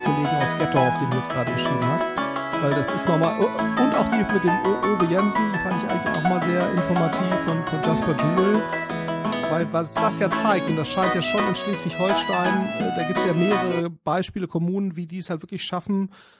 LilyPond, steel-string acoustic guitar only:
\new Staff \with { instrumentName = "Steel-string acoustic guitar" } { \time 3/4 \key e \major \tempo 4 = 170 << { r4 <e gis b e'>8 <b e'>8 <e gis b e'>4 | r4 <e gis b fis'>4 <e gis b fis'>8 <b fis'>8 | r4 <e gis cis' e'>8 <cis' e'>8 <e gis cis' e'>4 | r4 <e a cis' e'>4 <e a cis' e'>8 <cis' e'>8 |
r2. | r2. | r4 <e gis cis' e'>4 <e gis cis' e'>4 | r4 <dis a b fis'>8 <b fis'>8 <dis a b fis'>8 <b fis'>8 |
r4 <e gis b e'>4 <e gis b e'>8 <b e'>8 | r4 <e a cis' e'>4 <e a cis' e'>4 | r2. | r2. |
r4 <fis b dis' fis'>4 <fis b dis' fis'>8 <dis' fis'>8 | } \\ { e,2 r4 | e,2 r4 | cis2 r4 | a,2 r4 |
b,4 gis,4 fis,4 | e,4 a,4 b,4 | cis2 r4 | b,2 r4 |
e,2 r4 | a,2 r4 | b,4 gis,4 fis,4 | e,4 gis,4 a,4 |
b,2 r4 | } >> }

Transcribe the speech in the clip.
Kollegen aus Gettorf, den du jetzt gerade beschrieben hast, weil das ist nochmal, äh, und auch die mit dem o Owe Jensen, die fand ich eigentlich auch mal sehr informativ von, von Jasper Jewell, weil was das ja zeigt, und das scheint ja schon in Schleswig-Holstein, äh, da gibt's ja mehrere Beispiele, Kommunen, wie die es halt wirklich schaffen,